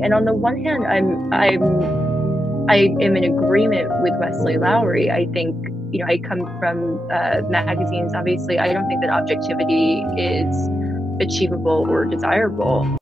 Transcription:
0.00 1.58 C2 soft
0.00 1.63 G2 soft
0.00 1.32 G3 soft
0.00 0.30 C4 soft
0.00 1.15 C5 medium
0.14 0.60 D#4 soft
0.43 0.89 C4 soft
0.72 1.19 D#4 soft
0.72 1.58 G5 soft
0.72 1.59 C6 soft
0.79 1.61 D#6 soft
0.79 1.62 A#6 soft
1.02 1.50 C4 soft
1.32 1.61 G3 soft
1.61 4.39 D#2 soft
1.61 2.99 D#5 medium
1.93 2.42 A#2 soft
2.24 2.72 G3 soft
2.53 3.02 C#4 soft
2.85 3.33 F4 soft
2.96 3.44 C#5 medium
3.14 3.64 C#4 soft
3.42 3.96 F4 soft
3.42 3.91 D#5 medium
3.77 4.29 C#4 soft
3.90 4.40 F5 medium
4.09 4.42 G3 soft
4.38 7.26 A#2 soft
4.38 7.26 F3 soft
4.38 7.27 C4 soft
4.38 7.27 D#4 soft
4.38 7.28 G#4 soft
4.38 6.35 A#4 medium
6.38 7.29 F5 soft
6.38 7.30 C6 soft
6.44 7.32 D#6 soft
6.44 7.33 G#6 soft
6.82 7.31 C5 soft
7.31 10.00 G#2 soft
7.31 7.78 D#5 medium
7.66 8.14 D#3 soft
7.77 8.69 F5 medium
7.95 8.44 G#3 soft
8.26 8.74 C4 soft
8.57 9.04 D#4 soft
8.69 9.15 G5 medium
8.87 9.34 C4 soft
9.16 9.64 D#4 soft
9.16 9.57 D#5 medium
9.49 9.94 C4 soft
9.59 10.03 D#5 medium
9.78 10.05 G#3 soft
10.03 12.60 F#2 soft
10.03 11.77 F#5 medium
10.35 10.81 C#3 soft
10.63 11.09 G#3 soft
10.92 11.38 A#3 soft
11.22 11.67 E4 soft
11.49 11.95 A#3 soft
11.79 12.24 E4 soft
11.79 12.61 G#5 soft
11.79 12.60 A#5 soft
11.85 12.63 E6 soft
11.85 12.65 F#6 soft
12.07 12.52 A#3 soft
12.35 12.63 G#3 soft
12.61 12.97 C#2 soft
12.61 12.97 A#5 medium
12.93 12.97 G#2 soft

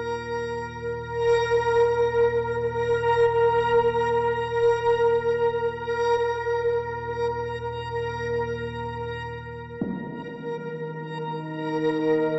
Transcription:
0.00 9.81 D#2 medium
0.00 9.81 A#2 medium
0.00 9.81 A#4 medium
9.81 12.39 D#2 medium
9.81 12.39 A#2 medium
9.81 12.39 D#3 medium
9.81 12.39 A#4 medium
9.81 impact medium
10.95 12.39 D#5 medium
11.70 12.39 A#4 medium

